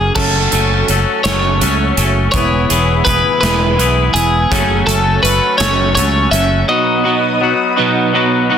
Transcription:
Already playing: F#2 C#3 F#3 A#3 C#4 G#4 A#4 F#5 G#5 C#6
0.15 F#1 C#3 F#3 A3 C#4 A4 C#5 F#5 C#6, kick, crash
0.51 F#1 C#3 F#3 A3 C#4 A4, closed hi-hat
0.88 F#1 F#3 A3 C#4 A4, closed hi-hat
1.24 F#1 C#3 F#3 A3 C#4 A4 C#5, snare, closed hi-hat
1.60 C#2 C#3 F#3 A3 C#4 A4, closed hi-hat
1.97 F#1 C#3 F#3 A3 C#4 A4, closed hi-hat
2.32 E1 E3 G#3 B3 G#4 B4 C#5 E5 B5, kick, closed hi-hat
2.36 E4 G#4
2.70 E1 E3 G#3 B3 E4 G#4, closed hi-hat
3.05 E1 E3 B3 E4 G#4 B4, kick, closed hi-hat
3.41 E1 E3 G#3 E4 G#4 B4, snare, closed hi-hat
3.46 B3
3.78 B1 E3 G#3 B3 E4 G#4, closed hi-hat
4.14 E1 E3 G#3 B3 E4 G#4, closed hi-hat
4.50 F#1 C#3 F#3 A3 C#4 A4 C#5 F#5 C#6, kick, closed hi-hat
4.87 F#1 C#3 F#3 A3 C#4 A4, closed hi-hat
5.23 F#1 F#3 A3 C#4 A4 B4, closed hi-hat
5.58 F#1 C#3 F#3 C#4 A4 C#5, snare, closed hi-hat
5.62 A3
5.95 C#2 C#3 F#3 A3 C#4 A4 C#5, closed hi-hat
6.31 F#1 C#3 F#3 A3 C#4 A4 E5, closed hi-hat
6.68 B2 F#3 B3 D#4 F#4 B4 D#5 D#6
7.04 B2 F#3 B3 D#4 F#4
7.41 F#3 B3 D#4 F#4
7.76 B2 F#3 B3 D#4 F#4
8.13 B2 F#3 B3 D#4 F#4
8.50 B2 F#3 B3 D#4 F#4

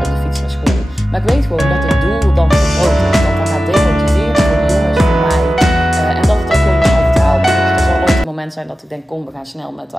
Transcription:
Already playing: G#3 B3 F4 F5
0.05 C#2, closed hi-hat
0.35 closed hi-hat
0.67 kick, snare, closed hi-hat
0.98 G#1, closed hi-hat
1.28 kick, snare, closed hi-hat
1.59 C#2 C#4 C#5, closed hi-hat, high tom
1.75 high tom
1.88 C#4 C#5, kick, closed hi-hat, mid tom
2.21 C#2, closed hi-hat, floor tom
2.37 floor tom
2.50 D2 D3 A3 D4 E4 F#4 D5, kick, open hi-hat, crash
2.83 F#3 D4 E4, floor tom, open hi-hat
2.99 F#2
3.13 E4 E5, kick, snare, clap, open hi-hat
3.46 open hi-hat
3.74 D2 D4 D5, kick, open hi-hat
4.08 floor tom, open hi-hat
4.35 D2 F#3 D4 E4 D5, kick, snare, clap, open hi-hat
4.54 floor tom
4.69 D2, open hi-hat
4.97 E2 E3 F#3 G#3 B4, kick, open hi-hat
5.01 B3 E4 G#4
5.31 floor tom, open hi-hat
5.58 E2 F#5, kick, snare, clap
5.62 F#4, open hi-hat
5.93 open hi-hat
6.24 kick, open hi-hat
6.51 C#2 E4 E5, floor tom, open hi-hat
6.82 B1 E5, kick, snare, clap, open hi-hat
6.86 E4
7.01 floor tom
7.15 F#2 F#3 C#4 E4 A5, kick, open hi-hat
7.44 G#3 A3 E4 F#4 F#5, open hi-hat
7.78 floor tom, open hi-hat
7.93 E2
8.07 E4 E5, kick, snare, clap, open hi-hat

